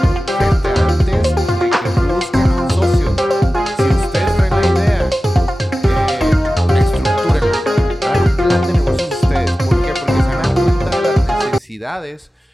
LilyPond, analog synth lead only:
\new Staff \with { instrumentName = "Analog synth lead" } { \time 4/4 \key f \minor \tempo 4 = 124 f'16 r16 g'8 r16 g'8 r2 r16 | f'8 r16 c'8. r16 f'8 r16 g'8 r16 aes'16 r16 g'16~ | g'16 r16 aes'8 r16 g'8 r2 r16 | g'8 r16 ees'8. r16 g'8 r16 aes'8 r16 bes'16 r16 aes'16~ |
aes'16 r16 g'8 r16 f'8 r2 r16 | f'8 r16 c'8. r16 f'8 r16 g'8 r16 aes'16 r16 g'16 | }